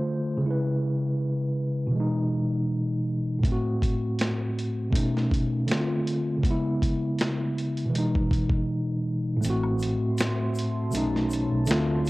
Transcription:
0.00 0.41 D3 medium
0.00 0.43 A3 medium
0.00 0.44 F4 medium
0.00 0.45 C5 medium
0.37 1.87 C#3 medium
0.42 1.89 G#3 medium
0.46 1.92 E4 medium
0.51 1.94 B4 medium
1.87 3.37 B2 medium
1.91 3.39 E3 medium
1.96 3.42 G#3 medium
2.00 3.44 D#4 medium
3.39 4.88 A2 medium
3.39 4.90 A3 medium
3.44 kick loud
3.44 closed hi-hat medium
3.48 4.93 C4 medium
3.52 4.95 F#4 medium
3.82 kick medium
3.82 closed hi-hat medium
4.19 snare medium
4.19 closed hi-hat medium
4.59 closed hi-hat medium
4.90 5.67 B2 medium
4.90 5.67 A3 medium
4.90 kick loud
4.94 5.69 C#4 medium
4.94 5.70 D#4 medium
4.94 closed hi-hat loud
5.17 snare soft
5.31 kick medium
5.31 closed hi-hat medium
5.67 6.43 D3 medium
5.67 6.43 A3 medium
5.67 closed hi-hat medium
5.71 6.45 C4 medium
5.71 6.46 F4 medium
5.71 snare loud
6.07 closed hi-hat medium
6.37 7.87 C#3 medium
6.42 7.89 G#3 medium
6.42 kick loud
6.42 closed hi-hat medium
6.46 7.92 B3 medium
6.51 7.94 E4 medium
6.82 kick medium
6.82 closed hi-hat medium
7.19 snare medium
7.19 closed hi-hat medium
7.58 closed hi-hat medium
7.77 closed hi-hat soft
7.85 9.36 B2 medium
7.90 9.38 E3 medium
7.94 9.41 G#3 medium
7.94 closed hi-hat medium
7.98 9.43 D#4 medium
8.15 kick medium
8.31 kick medium
8.31 closed hi-hat medium
8.49 kick medium
9.36 10.87 A2 medium
9.41 9.95 A1 loud
9.41 10.89 A3 medium
9.41 10.92 F#4 medium
9.41 10.92 E5 medium
9.41 12.09 A5 medium
9.41 10.92 C6 medium
9.41 closed hi-hat medium
9.41 shaker medium
9.45 10.91 C4 medium
9.50 10.94 F#4 medium
9.63 high woodblock medium
9.79 closed hi-hat medium
9.79 shaker soft
10.18 snare loud
10.18 closed hi-hat medium
10.18 shaker medium
10.55 closed hi-hat medium
10.55 shaker medium
10.90 11.45 B1 medium
10.90 11.67 B2 medium
10.90 11.67 A3 medium
10.90 shaker medium
10.95 11.69 C#4 medium
10.95 11.70 D#4 medium
10.95 closed hi-hat loud
11.16 snare soft
11.30 closed hi-hat medium
11.30 shaker soft
11.52 11.67 B1 medium
11.66 12.09 D2 medium
11.66 12.09 D3 medium
11.66 12.09 A3 medium
11.66 closed hi-hat medium
11.66 shaker medium
11.71 12.09 C4 medium
11.71 12.09 F4 medium
11.71 snare loud
12.06 shaker soft

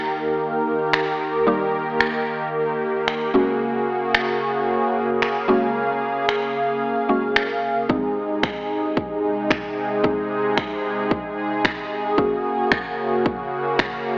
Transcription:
0.00 3.30 D#3 medium
0.00 1.42 G3 medium
0.00 1.43 A#3 medium
0.00 7.86 A#3 medium
0.00 1.43 D#4 medium
0.00 1.43 G4 medium
0.00 3.30 G4 medium
0.00 3.30 A#4 medium
0.93 finger snap loud
1.46 3.30 G3 medium
1.46 3.30 A#3 medium
1.46 3.31 D#4 medium
1.46 3.31 G4 medium
2.00 finger snap loud
3.08 finger snap medium
3.34 7.86 C#3 medium
3.34 5.44 G#3 medium
3.34 5.45 A#3 medium
3.34 5.45 C#4 medium
3.34 5.47 F#4 medium
3.34 5.45 F#4 medium
3.34 7.86 G#4 medium
4.15 finger snap loud
5.22 finger snap loud
5.48 7.06 G#3 medium
5.48 7.06 A#3 medium
5.48 7.06 C#4 medium
5.48 7.06 F#4 medium
5.48 7.87 F5 medium
6.29 finger snap loud
7.09 7.88 G#3 medium
7.09 7.90 A#3 medium
7.09 7.90 C#4 medium
7.09 7.90 F#4 medium
7.36 finger snap medium
7.89 12.14 C3 medium
7.89 10.00 G#3 medium
7.89 12.14 G#3 medium
7.89 10.00 C4 medium
7.89 12.14 D#4 medium
7.89 10.00 D#4 medium
7.89 14.18 G#4 medium
7.89 10.00 G#4 medium
7.89 kick loud
8.43 finger snap loud
8.43 kick loud
8.97 kick loud
9.50 finger snap loud
9.50 kick loud
10.03 12.14 G#3 medium
10.03 12.14 C4 medium
10.03 12.14 D#4 medium
10.03 12.14 G#4 medium
10.03 kick loud
10.57 finger snap loud
10.57 kick loud
11.11 kick loud
11.65 finger snap medium
11.65 kick loud
12.18 14.18 A#3 medium
12.18 14.18 C#4 medium
12.18 14.18 F#4 medium
12.18 14.18 G#4 medium
12.18 kick loud
12.72 finger snap loud
12.72 kick loud
13.25 kick loud
13.79 finger snap loud
13.79 kick loud

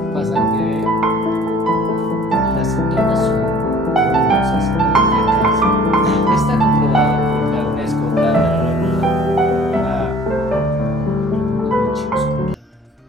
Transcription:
0.00 0.33 G2 soft
0.00 0.41 E3 soft
0.00 0.15 G3 soft
0.00 0.40 B3 soft
0.00 0.41 E4 soft
0.00 0.37 B4 medium
0.00 0.40 E5 medium
0.15 0.38 G3 soft
0.35 2.28 A2 soft
0.35 0.86 A5 medium
0.60 0.95 E3 soft
0.83 1.16 A3 soft
0.83 1.03 B5 medium
1.03 1.37 A4 soft
1.03 1.67 C6 medium
1.25 1.59 E4 soft
1.47 1.81 A4 soft
1.66 2.03 E3 soft
1.66 2.32 B5 medium
1.89 2.24 A3 soft
2.11 2.33 E3 soft
2.31 4.26 C2 medium
2.31 2.97 A5 medium
2.55 2.89 C3 soft
2.78 3.11 E3 soft
2.97 3.32 A3 soft
2.97 3.96 E5 medium
3.19 3.54 A4 soft
3.42 3.77 A3 soft
3.64 3.99 C3 soft
3.86 4.22 E3 soft
3.96 4.13 F#5 medium
4.09 4.31 C3 soft
4.14 4.30 A5 medium
4.30 6.25 C2 medium
4.30 4.79 G5 medium
4.54 4.88 G2 soft
4.75 5.09 E3 soft
4.79 4.95 A5 medium
4.95 5.31 A3 soft
4.95 5.12 C6 medium
5.12 5.28 B5 medium
5.17 5.53 A4 soft
5.28 5.44 A5 medium
5.40 5.75 A3 soft
5.45 5.61 C6 medium
5.62 5.98 G2 soft
5.62 5.95 D6 medium
5.85 6.20 E3 soft
5.93 6.28 C6 medium
6.05 6.28 G2 soft
6.27 8.32 D2 medium
6.27 6.62 B5 medium
6.52 6.88 A2 soft
6.60 6.96 A5 medium
6.73 7.10 D3 soft
6.95 7.34 D4 soft
6.95 8.17 F#5 medium
7.18 7.56 A4 soft
7.41 7.79 D4 soft
7.65 8.03 A2 soft
7.88 8.26 D3 soft
8.12 8.35 A2 soft
8.17 8.35 D5 medium
8.34 9.71 E2 medium
8.34 9.03 E5 medium
8.60 8.95 B2 soft
8.82 9.18 G3 soft
9.03 9.42 B3 soft
9.03 9.39 G5 medium
9.27 9.65 G4 soft
9.37 9.75 F#5 medium
9.51 9.75 B3 soft
9.73 10.50 C2 soft
9.73 10.31 E5 medium
10.00 10.41 G3 soft
10.26 10.50 A3 soft
10.26 10.50 A4 soft
10.30 10.51 C5 medium
10.51 12.09 D2 soft
10.51 12.52 D5 medium
10.79 11.22 A2 soft
11.06 11.49 G3 soft
11.32 11.76 A3 soft
11.59 12.02 A4 soft
11.71 12.10 B4 soft
11.71 12.12 B5 medium
11.86 12.13 A3 soft
12.12 12.54 D2 soft
12.12 12.54 C5 soft
12.12 12.54 C6 medium
12.39 12.54 F#3 soft

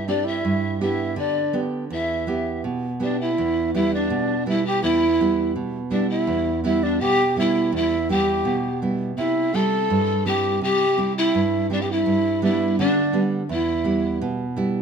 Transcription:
0.00 0.43 G2 medium
0.07 0.37 C4 medium
0.07 0.26 D4 medium
0.07 0.37 E4 soft
0.07 0.38 G4 medium
0.07 0.29 D5 medium
0.25 0.80 E4 medium
0.25 0.82 E5 medium
0.45 1.16 G2 medium
0.81 1.40 B3 medium
0.81 1.40 D4 soft
0.81 1.16 E4 medium
0.81 1.40 G4 medium
0.81 1.16 E5 medium
1.16 1.88 D3 medium
1.16 1.61 D4 medium
1.16 1.61 D5 medium
1.53 1.83 B3 medium
1.53 1.83 D4 medium
1.53 1.83 G4 medium
1.90 2.62 E2 medium
1.90 2.61 E4 medium
1.90 2.61 E5 medium
2.27 2.86 B3 medium
2.27 2.86 E4 soft
2.27 2.86 G4 medium
2.64 3.35 B2 medium
3.00 3.29 B3 soft
3.00 3.19 D4 medium
3.00 3.30 E4 soft
3.00 3.30 G4 medium
3.00 3.19 D5 medium
3.21 3.71 E4 medium
3.21 3.71 E5 medium
3.38 4.08 E2 medium
3.74 4.32 G3 soft
3.74 4.32 B3 medium
3.74 4.33 E4 medium
3.74 3.92 E4 medium
3.74 3.91 E5 medium
3.94 4.44 D4 medium
3.94 4.44 D5 medium
4.10 4.81 B2 medium
4.46 5.04 G3 medium
4.46 5.05 B3 soft
4.46 5.05 E4 medium
4.46 4.65 E4 medium
4.46 4.65 E5 medium
4.66 4.82 G4 loud
4.66 4.83 G5 medium
4.83 5.53 E2 medium
4.83 5.52 E4 loud
4.83 5.52 E5 medium
5.20 5.78 G3 soft
5.20 5.78 B3 soft
5.20 5.78 E4 medium
5.56 6.26 B2 medium
5.90 6.49 G3 soft
5.90 6.49 B3 soft
5.90 6.09 D4 medium
5.90 6.50 E4 medium
5.90 6.09 D5 medium
6.10 6.60 E4 medium
6.10 6.61 E5 medium
6.27 6.98 E2 medium
6.64 7.22 G3 medium
6.64 7.22 B3 soft
6.64 7.23 E4 medium
6.64 6.86 E4 medium
6.64 6.85 E5 medium
6.83 7.02 D4 medium
6.83 7.03 D5 medium
7.00 7.71 B2 medium
7.00 7.37 G4 loud
7.00 7.37 G5 loud
7.36 7.94 G3 medium
7.36 7.95 B3 soft
7.36 7.95 E4 medium
7.36 7.72 E4 medium
7.36 7.71 E5 medium
7.72 8.43 E2 medium
7.72 8.09 E4 medium
7.72 8.08 E5 medium
8.09 8.67 G3 medium
8.09 8.67 B3 soft
8.09 8.68 E4 medium
8.09 8.79 G4 medium
8.09 8.79 G5 medium
8.45 9.15 B2 medium
8.82 9.11 G3 soft
8.82 9.11 B3 soft
8.82 9.11 E4 medium
9.18 9.88 C3 medium
9.18 9.55 E4 medium
9.18 9.57 E5 medium
9.54 10.11 G3 medium
9.54 10.12 C4 medium
9.54 10.12 E4 medium
9.54 10.26 A4 loud
9.54 10.27 A5 loud
9.90 10.60 G2 medium
10.26 10.83 G3 medium
10.26 10.84 C4 soft
10.26 10.84 E4 medium
10.26 10.60 G4 medium
10.26 10.61 G5 medium
10.62 11.31 C3 medium
10.62 11.13 G4 loud
10.62 11.13 G5 medium
10.97 11.55 G3 soft
10.97 11.55 C4 medium
10.97 11.56 E4 medium
11.18 11.67 E4 medium
11.18 11.67 E5 medium
11.35 12.04 G2 medium
11.70 11.98 G3 medium
11.70 11.99 C4 soft
11.70 11.82 D4 medium
11.70 11.99 E4 medium
11.70 11.83 D5 medium
11.81 11.93 G4 medium
11.81 11.94 G5 medium
11.91 12.43 E4 medium
11.91 12.43 E5 medium
12.06 12.75 G2 medium
12.42 12.99 G3 medium
12.42 12.99 B3 soft
12.42 12.99 D4 medium
12.42 12.76 E4 medium
12.42 12.76 E5 medium
12.79 13.47 D3 medium
12.79 13.21 D4 medium
12.79 13.21 D5 medium
13.13 13.42 G3 medium
13.13 13.42 B3 soft
13.13 13.42 D4 medium
13.49 14.18 E2 medium
13.49 14.18 E4 medium
13.49 14.16 E5 medium
13.84 14.42 G3 soft
13.84 14.42 B3 soft
13.84 14.42 E4 medium
14.21 14.81 B2 medium
14.56 14.81 G3 medium
14.56 14.81 B3 soft
14.56 14.81 E4 medium

